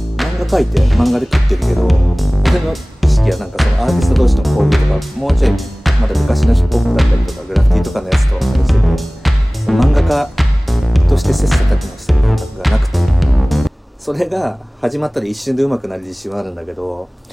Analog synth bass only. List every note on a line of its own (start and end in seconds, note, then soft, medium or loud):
0.00 0.74 A1 medium
0.77 0.88 G1 loud
0.91 1.02 E2 medium
1.62 1.73 A#1 medium
1.76 1.92 A#1 medium
1.90 2.13 F2 medium
2.18 2.30 G1 medium
2.32 2.70 G1 medium
3.03 3.15 D2 loud
3.17 3.29 A2 medium
3.88 3.99 F2 medium
4.02 4.18 F2 medium
4.16 4.39 C2 loud
4.45 4.56 D2 medium
4.59 4.97 D2 medium
5.29 5.41 A#1 loud
5.44 5.55 G2 medium
6.15 6.26 D2 medium
6.29 6.44 D2 medium
6.43 6.66 F2 loud
6.71 6.83 A#1 medium
6.85 7.23 A#1 medium
7.56 7.68 A1 loud
7.70 7.82 F2 medium
8.41 8.52 C2 medium
8.55 8.66 C2 medium
8.69 8.81 A2 medium
8.83 8.95 E2 medium
9.54 9.66 A2 soft
9.68 9.80 A2 medium
9.82 9.94 G1 loud
9.97 10.08 E2 loud
10.68 10.79 A#1 medium
10.82 10.97 A#1 medium
10.96 11.18 F2 medium
11.25 11.36 G1 medium
11.39 11.76 G1 medium
12.09 12.20 D2 loud
12.23 12.34 A2 medium
12.94 13.05 F2 medium
13.08 13.24 F2 medium
13.22 13.45 C2 loud
13.51 13.62 D2 medium